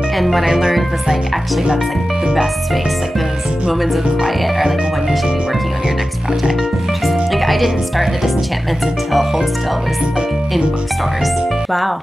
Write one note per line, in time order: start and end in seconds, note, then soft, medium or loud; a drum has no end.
0.00 0.11 C2 medium
0.00 0.32 D#5 medium
0.00 short guiro medium
0.17 0.65 F1 medium
0.17 long guiro medium
0.31 0.37 C4 medium
0.31 0.37 F4 medium
0.31 0.37 A4 medium
0.31 0.38 F5 loud
0.47 0.68 C4 medium
0.47 0.68 F4 medium
0.47 0.68 A4 medium
0.47 0.78 D5 medium
0.47 high conga medium
0.47 short guiro medium
0.62 short guiro medium
0.77 1.01 C2 loud
0.77 1.19 C5 medium
0.77 low conga medium
0.77 long guiro medium
1.06 1.31 C2 medium
1.06 1.22 C4 medium
1.06 1.22 F4 medium
1.06 1.23 A4 medium
1.06 high conga medium
1.06 short guiro medium
1.21 short guiro medium
1.36 1.84 A#1 medium
1.36 long guiro medium
1.50 1.56 D4 medium
1.50 1.56 F4 medium
1.50 1.56 A#4 medium
1.64 1.86 D4 medium
1.64 1.87 F4 medium
1.64 1.87 A#4 loud
1.64 high conga medium
1.64 short guiro medium
1.80 2.12 A#4 medium
1.80 short guiro medium
1.95 2.20 F2 loud
1.95 low conga medium
1.95 long guiro medium
2.10 2.40 D5 medium
2.24 2.50 G1 medium
2.24 2.41 D4 medium
2.24 2.41 F4 medium
2.24 2.41 A#4 medium
2.24 high conga medium
2.24 short guiro medium
2.40 2.70 D#5 medium
2.40 short guiro medium
2.55 3.03 F1 loud
2.55 long guiro medium
2.69 2.75 C4 medium
2.69 2.75 F4 medium
2.69 2.76 A4 medium
2.69 2.76 F5 medium
2.69 high conga medium
2.84 3.06 C4 medium
2.84 3.06 F4 medium
2.84 3.06 A4 medium
2.84 3.13 D#5 loud
2.84 high conga medium
2.84 short guiro medium
3.00 short guiro medium
3.15 3.39 C2 loud
3.15 3.57 C5 medium
3.15 low conga medium
3.15 long guiro medium
3.44 3.69 A1 medium
3.44 3.60 C4 medium
3.44 3.61 F4 medium
3.44 3.61 A4 medium
3.44 high conga medium
3.44 short guiro medium
3.60 short guiro medium
3.75 4.23 A#1 medium
3.75 long guiro medium
3.89 3.95 D4 medium
3.89 3.95 F4 medium
3.89 3.95 A#4 medium
4.04 4.26 D4 medium
4.04 4.26 F4 medium
4.04 4.26 A#4 loud
4.04 high conga medium
4.04 short guiro medium
4.19 4.50 A#4 medium
4.19 short guiro medium
4.34 4.58 F2 medium
4.34 low conga medium
4.34 long guiro medium
4.49 4.77 D5 medium
4.64 4.88 F2 medium
4.64 4.80 D4 medium
4.64 4.80 F4 medium
4.64 4.80 A#4 medium
4.64 high conga medium
4.64 short guiro medium
4.79 5.07 D#5 loud
4.79 short guiro medium
4.94 5.42 F1 medium
4.94 long guiro medium
5.08 5.14 C4 medium
5.08 5.14 F4 medium
5.08 5.15 A4 medium
5.08 5.22 F5 loud
5.08 high conga medium
5.22 5.44 C4 medium
5.22 5.45 F4 medium
5.22 5.45 A4 medium
5.22 5.51 D5 medium
5.22 high conga medium
5.22 short guiro medium
5.39 short guiro medium
5.53 5.78 C2 medium
5.53 5.95 C5 medium
5.53 low conga medium
5.53 long guiro medium
5.83 6.08 C2 medium
5.83 5.99 C4 medium
5.83 6.00 F4 medium
5.83 6.00 A4 medium
5.83 high conga medium
5.83 short guiro medium
5.98 short guiro medium
6.13 6.61 A#1 loud
6.13 long guiro medium
6.28 6.34 D4 medium
6.28 6.34 F4 medium
6.28 6.34 A#4 medium
6.42 6.64 D4 medium
6.42 6.64 F4 medium
6.42 6.64 A#4 loud
6.42 high conga medium
6.42 short guiro medium
6.58 6.86 A#4 medium
6.58 short guiro medium
6.73 6.97 F2 loud
6.73 low conga medium
6.73 long guiro medium
6.89 6.94 D5 medium
7.02 7.27 F2 medium
7.02 7.18 D4 medium
7.02 7.19 F4 medium
7.02 7.19 A#4 medium
7.02 7.32 F5 loud
7.02 high conga medium
7.02 short guiro medium
7.19 short guiro medium
7.33 7.81 F1 medium
7.33 8.18 D#5 medium
7.33 high conga medium
7.33 long guiro medium
7.47 7.53 C4 medium
7.47 7.53 F4 medium
7.47 7.53 A4 medium
7.47 high conga loud
7.62 7.83 C4 medium
7.62 7.84 F4 medium
7.62 7.84 A4 medium
7.62 short guiro medium
7.77 low conga medium
7.77 short guiro medium
7.92 8.16 C2 loud
7.92 long guiro medium
8.07 low conga medium
8.21 8.46 C2 medium
8.21 8.37 C4 medium
8.21 8.38 F4 medium
8.21 8.38 G4 loud
8.21 low conga medium
8.21 short guiro medium
8.37 low conga medium
8.37 short guiro medium
8.52 9.00 A#1 medium
8.52 long guiro medium
8.67 high conga medium
8.81 8.87 D4 medium
8.81 8.87 F4 medium
8.81 8.87 A#4 medium
8.81 8.87 F5 medium
8.81 high conga medium
8.81 short guiro medium
8.96 9.12 D4 medium
8.96 9.12 F4 medium
8.96 9.13 A#4 medium
8.96 9.02 D5 medium
8.96 short guiro medium
9.12 9.36 D2 medium
9.12 9.42 D5 medium
9.12 long guiro medium
9.40 9.65 A#1 medium
9.40 9.62 D4 medium
9.40 9.62 F4 medium
9.40 9.62 A#4 medium
9.40 9.46 C5 medium
9.40 high conga medium
9.40 short guiro medium
9.55 9.84 A#4 medium
9.55 short guiro medium
9.71 10.19 A#1 medium
9.71 long guiro medium
9.86 10.17 A#4 medium
9.86 high conga medium
10.00 10.06 D4 medium
10.00 10.06 F4 medium
10.00 10.06 A#4 medium
10.00 high conga medium
10.00 short guiro medium
10.15 10.32 D4 medium
10.15 10.32 F4 medium
10.15 10.32 A#4 medium
10.15 10.44 D5 medium
10.15 short guiro medium
10.31 10.55 D2 medium
10.31 long guiro medium
10.60 10.85 G1 medium
10.60 10.82 D4 medium
10.60 10.82 F4 medium
10.60 10.82 A#4 medium
10.60 high conga medium
10.60 short guiro medium
10.76 short guiro medium
10.91 11.39 F1 medium
10.91 11.21 G5 loud
10.91 long guiro medium
11.06 high conga medium
11.20 11.26 C4 medium
11.20 11.26 F4 medium
11.20 11.26 A4 medium
11.20 11.49 F5 medium
11.20 high conga medium
11.20 short guiro medium
11.36 11.51 C4 medium
11.36 11.51 F4 medium
11.36 11.52 A4 medium
11.36 short guiro medium
11.50 11.65 A1 medium
11.50 11.65 D5 medium
11.50 long guiro medium